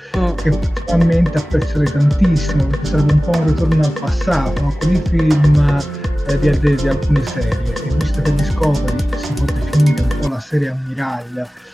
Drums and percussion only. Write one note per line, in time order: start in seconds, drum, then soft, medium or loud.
0.14 kick loud
0.14 cross-stick loud
0.14 shaker medium
0.27 muted conga medium
0.27 shaker soft
0.38 cross-stick medium
0.38 djembe slap medium
0.38 shaker medium
0.52 high conga medium
0.52 shaker soft
0.62 kick loud
0.62 muted conga soft
0.62 djembe tone medium
0.62 shaker soft
0.77 cross-stick medium
0.77 shaker soft
0.88 high conga medium
0.88 shaker medium
1.00 cross-stick medium
1.00 muted conga medium
1.00 djembe tone medium
1.00 shaker soft
1.12 kick loud
1.12 high conga medium
1.12 shaker medium
1.26 cross-stick medium
1.26 shaker soft
1.37 djembe slap loud
1.37 muted conga soft
1.37 shaker medium
1.50 high conga medium
1.50 djembe tone medium
1.50 shaker soft
1.62 kick loud
1.62 cross-stick medium
1.62 shaker soft
1.75 muted conga soft
1.75 djembe tone medium
1.75 low conga medium
1.75 shaker soft
1.86 cross-stick medium
1.86 low conga loud
1.86 shaker medium
2.00 shaker soft
2.11 kick loud
2.11 shaker medium
2.24 cross-stick medium
2.24 muted conga soft
2.24 shaker soft
2.36 shaker medium
2.48 cross-stick medium
2.48 high conga medium
2.48 shaker soft
2.60 kick loud
2.60 muted conga soft
2.60 djembe tone medium
2.60 low conga medium
2.60 shaker medium
2.73 cross-stick medium
2.73 shaker soft
2.85 high conga medium
2.85 shaker medium
2.98 muted conga medium
2.98 djembe tone medium
2.98 low conga medium
2.98 shaker soft
3.09 kick loud
3.09 cross-stick medium
3.09 shaker medium
3.23 shaker soft
3.33 cross-stick medium
3.33 muted conga soft
3.33 djembe slap loud
3.33 high conga medium
3.33 shaker medium
3.48 shaker soft
3.58 kick loud
3.58 djembe tone medium
3.58 shaker soft
3.71 cross-stick loud
3.71 muted conga soft
3.71 low conga medium
3.71 shaker soft
3.83 shaker loud
3.96 cross-stick medium
3.96 shaker soft
4.07 kick loud
4.07 shaker medium
4.21 cross-stick medium
4.21 muted conga soft
4.21 shaker soft
4.31 djembe slap medium
4.31 shaker medium
4.46 high conga loud
4.46 shaker soft
4.56 kick loud
4.56 cross-stick medium
4.56 muted conga soft
4.56 djembe tone loud
4.56 shaker medium
4.71 shaker soft
4.81 cross-stick medium
4.81 high conga medium
4.81 shaker loud
4.95 muted conga medium
4.95 djembe tone medium
4.95 shaker soft
5.06 kick loud
5.06 high conga medium
5.06 shaker medium
5.19 cross-stick medium
5.19 shaker soft
5.31 djembe slap loud
5.31 muted conga soft
5.31 shaker medium
5.44 cross-stick medium
5.44 high conga medium
5.44 djembe tone medium
5.44 shaker soft
5.55 kick loud
5.55 shaker medium
5.68 cross-stick medium
5.68 muted conga medium
5.68 djembe tone medium
5.68 low conga medium
5.68 shaker soft
5.79 low conga medium
5.79 shaker medium
5.93 shaker soft
6.04 kick loud
6.04 cross-stick medium
6.04 shaker medium
6.18 muted conga soft
6.18 shaker soft
6.29 cross-stick medium
6.29 shaker medium
6.43 high conga medium
6.43 shaker soft
6.53 kick loud
6.53 muted conga soft
6.53 djembe tone medium
6.53 low conga medium
6.53 shaker medium
6.67 cross-stick medium
6.67 shaker soft
6.78 high conga medium
6.78 shaker medium
6.91 cross-stick medium
6.91 muted conga medium
6.91 djembe tone medium
6.91 low conga medium
6.91 shaker soft
7.03 kick loud
7.03 shaker medium
7.16 cross-stick medium
7.16 shaker soft
7.27 djembe slap loud
7.27 muted conga soft
7.27 high conga medium
7.27 shaker medium
7.41 shaker soft
7.52 kick loud
7.52 cross-stick medium
7.52 djembe tone medium
7.52 shaker medium
7.65 muted conga soft
7.65 low conga medium
7.65 shaker soft
7.76 cross-stick medium
7.76 shaker medium
7.90 shaker soft
8.01 kick loud
8.01 cross-stick medium
8.01 closed hi-hat medium
8.01 shaker medium
8.14 closed hi-hat soft
8.14 muted conga soft
8.14 shaker soft
8.25 cross-stick medium
8.25 djembe slap medium
8.25 shaker medium
8.39 closed hi-hat soft
8.39 mid tom medium
8.39 high conga medium
8.39 shaker soft
8.50 kick loud
8.50 muted conga soft
8.50 djembe tone medium
8.50 shaker soft
8.63 cross-stick medium
8.63 closed hi-hat medium
8.63 shaker soft
8.75 closed hi-hat soft
8.75 high conga medium
8.75 shaker medium
8.88 cross-stick medium
8.88 closed hi-hat soft
8.88 mid tom medium
8.88 muted conga soft
8.88 djembe tone medium
8.88 shaker soft
8.99 kick loud
8.99 closed hi-hat medium
8.99 high conga medium
8.99 shaker medium
9.13 cross-stick medium
9.13 shaker soft
9.23 djembe slap loud
9.23 muted conga soft
9.23 shaker medium
9.37 closed hi-hat soft
9.37 djembe tone medium
9.37 high conga medium
9.37 shaker soft
9.48 kick loud
9.48 cross-stick medium
9.48 closed hi-hat medium
9.48 shaker soft
9.61 muted conga soft
9.61 djembe tone medium
9.61 low conga medium
9.61 shaker soft
9.73 cross-stick medium
9.73 closed hi-hat soft
9.73 low conga loud
9.73 shaker medium
9.80 closed hi-hat medium
9.86 closed hi-hat soft
9.86 shaker soft
9.98 kick loud
9.98 closed hi-hat medium
9.98 shaker soft
10.11 cross-stick medium
10.11 closed hi-hat soft
10.11 muted conga soft
10.11 shaker soft
10.23 shaker medium